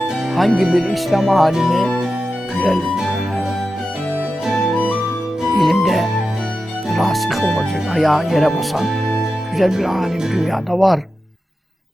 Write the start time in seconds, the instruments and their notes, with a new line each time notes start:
Already playing: fiddle A5
0.09 twelve-string acoustic guitar C3 E3 G3 D4 E4, cello C3, fiddle G5, flute G5
0.40 fiddle F#5, flute F#5
0.57 twelve-string acoustic guitar E3 G3 D4 E4
0.89 fiddle E5, flute E5
1.05 cello C3, twelve-string acoustic guitar E3 G3 D4 E4, fiddle D5, flute D5
1.36 twelve-string acoustic guitar G3 D4 E4
1.53 twelve-string acoustic guitar B2 F#3 B3 D4 F#4, cello B2, fiddle B5, flute B5
1.84 fiddle A5, flute A5
2.01 twelve-string acoustic guitar F#3 B3 D4 F#4, fiddle G5, flute G5
2.33 fiddle F#5, flute F#5
2.48 cello F#2, twelve-string acoustic guitar F#3 B3 D4 F#4, fiddle B5, flute B5
2.80 twelve-string acoustic guitar B3 D4 F#4, fiddle B5, flute B5
2.97 twelve-string acoustic guitar G2 D3 G3 B3 D4 G4, cello G2, fiddle A5, flute A5
3.28 fiddle G5, flute G5
3.45 twelve-string acoustic guitar G3 B3 D4 G4
3.76 twelve-string acoustic guitar G3 B3 D4 G4, flute F#5, fiddle F#5
3.94 cello D3, twelve-string acoustic guitar G3 B3 D4 G4, flute E5, fiddle E5
4.24 twelve-string acoustic guitar G3 B3 D4 G4
4.39 twelve-string acoustic guitar A2 E3, cello A2, flute A5, fiddle B5
4.43 twelve-string acoustic guitar B3 C4 E4, fiddle A5
4.73 flute B5, fiddle B5
4.90 twelve-string acoustic guitar E3 B3 C4 E4, flute D6, fiddle D6
5.38 cello E2, twelve-string acoustic guitar E3 B3 C4 E4, flute B5, fiddle B5
5.71 fiddle C6, flute C6
5.87 twelve-string acoustic guitar A2 F#3 A3 D4 E4, cello A2, fiddle A5, flute A5
6.20 fiddle G5, flute G5
6.35 twelve-string acoustic guitar F#3 A3 D4 E4, fiddle F#5, flute F#5
6.66 fiddle F#5, flute F#5
6.83 cello A2, twelve-string acoustic guitar F#3 A3 D4 E4, fiddle A5, flute A5
6.99 fiddle A5, flute A5 B5
7.17 fiddle A5, flute A5
7.32 twelve-string acoustic guitar G2 D3 G3 B3 D4 G4, cello G2, fiddle A5, flute A5
7.65 fiddle G5, flute G5
7.80 twelve-string acoustic guitar G3 B3 D4 G4, fiddle F#5, flute F#5
8.11 twelve-string acoustic guitar G3 B3 D4 G4, fiddle E5, flute E5
8.25 cello D3, twelve-string acoustic guitar G3, fiddle G5
8.29 twelve-string acoustic guitar B3 D4 G4, fiddle A5, flute A5
8.59 twelve-string acoustic guitar G3 B3 D4 G4
8.68 fiddle G5, flute G5
8.76 twelve-string acoustic guitar A2 E3 C4 E4 A4, cello A2, fiddle A5, flute A5
9.24 twelve-string acoustic guitar E3 C4 E4 A4
9.55 twelve-string acoustic guitar C4 E4 A4
9.71 cello E2, twelve-string acoustic guitar E3 C4 E4 A4
10.02 twelve-string acoustic guitar C4 E4 A4
10.20 twelve-string acoustic guitar A2 E3 C4 E4 A4, cello A2